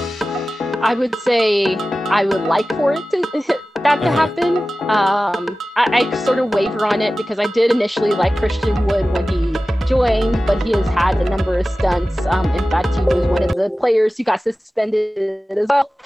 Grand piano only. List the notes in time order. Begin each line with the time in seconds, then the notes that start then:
0.21 E3 B3 C#4 G#4
0.60 E3 B3 C#4 G#4
1.65 E3 A3 C#4 F#4
1.91 E3 A3 C#4 F#4
2.31 E3 A3 C#4 F#4
2.70 E3 A3 C#4 F#4
3.75 E3 A3 C#4 F#4
4.02 E3 B3 C#4 G#4
4.42 E3 B3 C#4 G#4
4.81 E3 B3 C#4 G#4
5.86 E3 A3 C#4 F#4
6.12 E3 A3 C#4 F#4
6.52 E3 A3 C#4 F#4
6.91 E3 A3 C#4 F#4
7.96 E3 A3 C#4 F#4
8.23 E3 B3 C#4 G#4
8.63 E3 B3 C#4 G#4
9.02 E3 B3 C#4 G#4
10.07 E3 A3 C#4 F#4
10.33 E3 A3 C#4 F#4
10.73 E3 A3 C#4 F#4
11.12 E3 A3 C#4 F#4
12.18 E3 A3 C#4 F#4
12.44 E3 B3 C#4 G#4
12.84 E3 B3 C#4 G#4
13.23 E3 B3 C#4 G#4